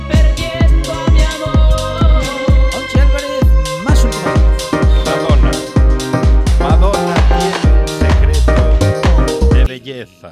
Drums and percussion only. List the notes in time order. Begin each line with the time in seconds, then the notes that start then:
0.14 kick
0.37 open hi-hat
0.61 kick
0.84 open hi-hat
1.07 kick
1.31 open hi-hat
1.54 kick
1.78 open hi-hat
2.01 kick
2.25 open hi-hat
2.48 kick
2.72 open hi-hat
2.95 kick
3.18 open hi-hat
3.42 kick
3.65 open hi-hat
3.88 kick, closed hi-hat, tambourine
4.12 closed hi-hat, open hi-hat, tambourine
4.26 snare, tambourine
4.36 kick, snare, closed hi-hat, tambourine
4.59 closed hi-hat, open hi-hat, tambourine
4.73 closed hi-hat, tambourine
4.82 kick, closed hi-hat, tambourine
4.96 snare
5.05 closed hi-hat, open hi-hat, tambourine
5.20 tambourine
5.29 kick, snare, open hi-hat, tambourine
5.53 closed hi-hat, open hi-hat, tambourine
5.66 closed hi-hat, tambourine
5.76 kick, closed hi-hat
5.90 closed hi-hat
6.00 closed hi-hat, open hi-hat, tambourine
6.13 tambourine
6.23 kick, snare, closed hi-hat, tambourine
6.47 kick, snare, closed hi-hat, open hi-hat, tambourine
6.61 tambourine
6.69 kick, closed hi-hat, tambourine
6.84 closed hi-hat
6.93 closed hi-hat, open hi-hat, tambourine
7.07 snare, tambourine
7.17 kick, snare, clap, closed hi-hat, tambourine
7.40 closed hi-hat, open hi-hat, tambourine
7.54 clap, closed hi-hat, tambourine
7.63 kick, closed hi-hat, tambourine
7.87 closed hi-hat, open hi-hat, tambourine
8.01 snare, tambourine
8.10 kick, snare, clap, closed hi-hat, tambourine
8.33 closed hi-hat, open hi-hat, tambourine
8.48 closed hi-hat, tambourine
8.57 kick, clap, closed hi-hat, tambourine
8.71 snare
8.81 closed hi-hat, open hi-hat, tambourine
8.95 tambourine
9.04 kick, snare, clap, open hi-hat
9.28 closed hi-hat, open hi-hat, tambourine
9.41 closed hi-hat, tambourine
9.51 kick, closed hi-hat, tambourine